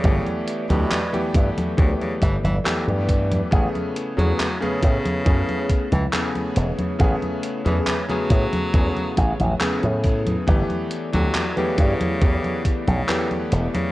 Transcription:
<<
  \new Staff \with { instrumentName = "Ambient pad" } { \time 4/4 \key a \major \tempo 4 = 69 << { <a a' d'' e''>1 | <a e' gis' cis''>1~ | <a e' gis' cis''>1 | <a e' b' d''>1 | } \\ { b'1~ | b'1~ | b'1 | a'1 | } >> }
  \new Staff \with { instrumentName = "Electric grand piano" } { \time 4/4 \key a \major <e a b g'>8. <e a b g'>16 r16 <e a b g'>8. <e a b g'>8. r16 <e a b g'>4 | <cis a b gis'>8. <cis a b gis'>16 r16 <cis a b gis'>8. <cis a b gis'>8. r16 <cis a b gis'>4 | <cis a b gis'>8. <cis a b gis'>16 r16 <cis a b gis'>8. <cis a b gis'>8. r16 <cis a b gis'>4 | <e a b g'>8. <e a b g'>16 r16 <e a b g'>8. <e a b g'>8. r16 <e a b g'>4 | }
  \new Staff \with { instrumentName = "Tenor saxophone" } { \clef bass \time 4/4 \key a \major cis16 r8 b,8 r8. cis16 cis16 e16 e16 r4 | r8. fis8 cis4. e16 e16 r8. | r8. e16 e16 fis4. r4 r16 | r8. fis8 cis4. cis8 r8 cis16 | }
  \new Staff \with { instrumentName = "Slap bass" } { \clef bass \time 4/4 \key a \major g,,16 r8 d,16 r8 g,16 r16 d,16 r16 g,,16 g,,16 r16 g,8 r16 | a,,16 r8 e,16 r8 a,16 r16 fis,16 r8 cis,16 r8 e,,16 r16 | a,,16 r8 e,16 r8 a,16 r16 e,16 r16 a,,16 a,,16 r16 a,8 r16 | g,,16 r8 d,16 r8 g,16 r16 e,16 r8 b,,16 r8 e,,16 r16 | }
  \new DrumStaff \with { instrumentName = "Drums" } \drummode { \time 4/4 <cgho hh bd>16 <cgho hh>16 hh16 <cgho hh>16 <hc cgho hh>16 <cgho hh>16 <hh bd>16 <cgho hh>16 <cgho hh bd>16 <cgho hh>16 <hh bd>16 <cgho hh>16 <hc cgho hh>16 <cgho hh>16 <hh bd>16 <cgho hh>16 | <cgho hh bd>16 <cgho hh>16 hh16 <cgho hh>16 <hc cgho hh>16 <cgho hh>16 <hh bd>16 <cgho hh>16 <cgho hh bd>16 <cgho hh>16 <hh bd>16 <cgho hh>16 <hc cgho hh>16 <cgho hh>16 hh16 <cgho hh>16 | <cgho hh bd>16 <cgho hh>16 hh16 <cgho hh>16 <hc cgho hh>16 <cgho hh>16 <hh bd>16 <cgho hh>16 <cgho hh bd>16 <cgho hh>16 <hh bd>16 <cgho hh>16 <hc cgho hh>16 <cgho hh>16 <hh bd>16 <cgho hh>16 | <cgho hh bd>16 <cgho hh>16 hh16 <cgho hh>16 <hc cgho hh>16 <cgho hh>16 <hh bd>16 <cgho hh>16 <cgho hh bd>16 <cgho hh>16 <hh bd>16 <cgho hh>16 <hc cgho hh>16 <cgho hh>16 hh16 <cgho hh>16 | }
>>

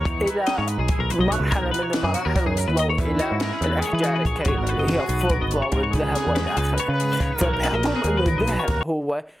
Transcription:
<<
  \new Staff \with { instrumentName = "Clean electric guitar" } { \time 7/8 \key e \lydian \tempo 4 = 142 cis''8 b'16 ais'16 dis''16 cis''16 b'16 gis'8 ais'16 b'16 dis''16 cis''16 b'16 | ais'8 b'16 cis''16 b'16 gis'16 fis'16 ais'8 gis'16 ais'16 b'16 dis''16 cis''16 | b'8 fis'8 ais'16 gis'16 b'8 cis''16 b'16 fis'16 b'16 cis''16 b'16 | cis''16 ais'16 b'16 dis''16 b'16 gis'8 b'16 ais'16 dis''16 b'16 cis''16 ais'16 cis''16 |
b'8 gis'8 b'16 gis'16 b'8 cis''16 b'16 gis'16 b'16 cis''16 b'16 | cis''16 ais'16 b'16 dis''16 b'16 gis'8 b'16 ais'16 dis''16 b'16 cis''16 ais'16 r16 | }
  \new Staff \with { instrumentName = "Trumpet" } { \time 7/8 \key e \lydian r2. r8 | r2. r8 | e'2 gis'8 gis'4 | fis'2. r8 |
gis'2 b'8 b'4 | ais'2 b'4 ais'8 | }
  \new Staff \with { instrumentName = "Clean electric guitar" } { \time 7/8 \key e \lydian << { dis'8 e'8 dis'4 e'4 b'8 | dis'8 fis'8 dis'2~ dis'8 | cis'8 cis'8 b16 cis'16 cis'2 | <gis b>8 b8 b8 b8 b4 fis'8 |
dis'8 b8 dis'8 dis'8 b4 dis'8 | <fis dis' fis'>8 dis'8 dis'16 fis'16 fis'8 dis'4 fis'8 | } \\ { e4. gis4 b,4 | b,4. fis8 b,8 cis8 dis8 | e4 gis4 dis8 e8 fis8 | gis,4 gis4. dis4 |
cis4 gis4. gis,4 | b,4 fis4. b,4 | } >> }
  \new Staff \with { instrumentName = "Picked electric bass" } { \clef bass \time 7/8 \key e \lydian e,8 r8. gis,8 b,,16 r16 b,,16 r16 b,,16 b,,16 cis,16 | b,,8 r8. fis,16 r16 dis,16 r16 fis,8 dis,8. | e,8 r16 gis,8 r16 e,8 r16 e8. ais,,16 r16 | gis,,8. fis,,8 r16 b,,8. gis,,8 r16 gis,8 |
cis,8 r16 e,8 r16 cis,8 r16 cis8. cis16 r16 | b,,8. ais,,8 r16 dis,8. b,,8 r16 dis,8 | }
  \new DrumStaff \with { instrumentName = "Drums" } \drummode { \time 7/8 <hh bd>8 hh8 <hh sn>8 hh8 <hh bd>8 hh8 hh8 | <hh bd>8 hh8 <hh sn>8 hh8 <hh bd>8 hh8 hh8 | <hh bd>8 hh8 <hh sn>8 hh8 hh8 hh8 <hh bd>8 | <hh bd>8 hh8 <hh sn>8 hh8 <hh bd>8 hh8 <hh bd>8 |
<hh bd>8 <hh sn>8 <hh sn>8 hh8 hh8 hh8 <hh bd>8 | <hh bd>8 <hh sn>8 <hh sn>8 hh8 <hh bd>8 hh8 <hh bd sn>8 | }
>>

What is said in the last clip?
إلى مرحلة من المراحل وصلوا إلى الأحجار الكريمة اللي هي الفضة والذهب وإلى آخره فبحكم أنه الذهب هو